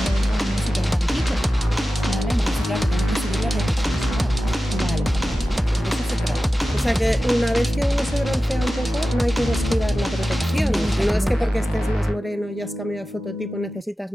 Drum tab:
HH |x---x---x---x-x-x-x-x-x-x---x---|x---x---x---x-x-x-x-x-x-x---x---|x---x---x---x-x-x-x-x-x-x---x---|x---x---x---x-x-x-x-x-x-x---x---|
SD |--o---o-o-o-o-----o---o-o-o-o-o-|--o---o-o-o---o-----o-o-o-o---o-|--o---o-o-o-o-----o-o-o-o-o-o-o-|--o---o-o-o---o-----o-o-o-o---o-|
BD |o-------------------o-----o-----|o-------------------o-----o-----|o-------------------o-----o-----|o-------------------o-----o-----|

HH |x---x---x---x-x-x-x-x-x-x---x---|x---x---x---x-x-x-x-x-x-x---x---|x---x---x---x-x-x-x-x-x-x---x---|x---x---x---x-x-x-x-x-x-x-xxx-x-|
SD |--o---o-o-o-o-----o---o-o-o-o-o-|--o---o-o-o---o-----o-o-o-o---o-|--o---o-o-o---o-o-----o-o-o-o-o-|--o---o-o-o-o-o-o-o-o---o-ooo-o-|
BD |o-------------------o-----o-----|o-------------------o-----o-----|o-------------------o-----o-----|o-------------------o-----o-----|

HH |--------------------------------|--------------------------------|
SD |--------------------------------|--------------------------------|
BD |o---o---------------------------|--------------------------------|